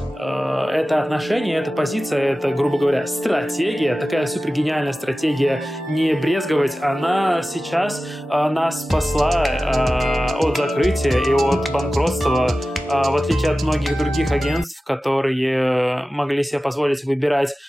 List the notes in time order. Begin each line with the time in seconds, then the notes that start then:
Already playing: F3 A#3 C4 D4 F4 G4
0.09 D3 F3 D4 A4 A5, shaker
0.24 C4, shaker
0.37 A3, shaker
0.51 D4, shaker
0.65 C4, shaker
0.79 D3, shaker
0.92 D4, shaker
1.06 D3, shaker
1.20 F4, shaker
1.33 D3, shaker
1.47 D3, shaker
1.61 C4, shaker
1.74 A3, shaker
1.88 D4, shaker
2.02 C4, shaker
2.16 D3, shaker
2.30 F3 D4 F4, shaker
2.43 D3, shaker
2.57 A4, shaker
2.71 D3, shaker
2.85 D3, shaker
2.99 D4, shaker
3.13 A3, shaker
3.26 F4, shaker
3.40 D4, shaker
3.54 D3, shaker
3.67 F4, shaker
3.81 D3, shaker
3.94 A4, shaker
4.08 D3
4.22 D3, shaker
4.36 D4, shaker
4.49 E3 C4 G4, shaker
4.64 G4, shaker
4.77 E4, shaker
4.91 E3, shaker
5.05 G4, shaker
5.18 E3, shaker
5.32 C5, shaker
5.46 E3, shaker
5.60 E3, shaker
5.74 E4, shaker
5.87 C4, shaker
6.01 G4, shaker
6.15 E4, shaker
6.18 shaker
6.21 shaker
6.23 shaker
6.25 shaker
6.27 E3, shaker
6.30 shaker
6.43 G4, shaker
6.56 E3, shaker
6.69 D3 F4 A#4, shaker
6.84 D3, shaker
6.97 D3, shaker
7.11 C4
7.25 A#3, shaker
7.35 D4, shaker
7.40 shaker
7.44 shaker
7.52 C4, shaker
7.66 D3, shaker
8.90 F1 D3 F3 D4 A4 C5, kick, shaker
9.04 C4, closed hi-hat, shaker
9.17 A3, shaker
9.31 D4, closed hi-hat, shaker
9.45 C4 G5, finger snap, shaker
9.59 D3, closed hi-hat, shaker
9.73 D4, shaker
9.87 D3, kick, closed hi-hat, shaker
10.00 F4 F5, shaker
10.14 D3, shaker
10.28 D3, shaker
10.42 C4, kick, closed hi-hat, shaker
10.55 A3 E5, finger snap, shaker
10.69 D4, closed hi-hat, shaker
10.83 D2 C4, shaker
10.97 D3, shaker
11.04 closed hi-hat
11.11 F4 D5, kick, shaker
11.24 D3, finger snap, closed hi-hat, shaker
11.38 A4 E5, shaker
11.52 D3, closed hi-hat, low conga, shaker
11.66 D3, finger snap, shaker
11.79 D4, closed hi-hat, shaker
11.93 A3, kick, shaker
12.07 F4, closed hi-hat, low conga, shaker
12.21 D4 D5, kick, shaker
12.34 D3, shaker
12.48 F4, kick, shaker
12.62 D3, closed hi-hat, shaker
12.75 F2 A4, finger snap, shaker
12.89 D3, closed hi-hat, shaker
13.03 D3, shaker
13.17 D4, shaker
13.30 C2 E3 C4 G4 C5, kick, shaker
13.44 G4, closed hi-hat, shaker
13.58 E4, shaker
13.72 E3, closed hi-hat, shaker
13.85 G4 G5, finger snap, shaker
13.99 E3, closed hi-hat, shaker
14.13 C5, shaker
14.27 E3, kick, closed hi-hat, shaker
14.40 E3 F5, shaker
14.54 E4, shaker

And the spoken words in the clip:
это отношение, эта позиция, это, грубо говоря, стратегия, такая супер гениальная стратегия не брезговать, она сейчас э, нас спасла э, от закрытия и от банкротства, в отличие от многих других агентств, которые могли себе позволить выбирать,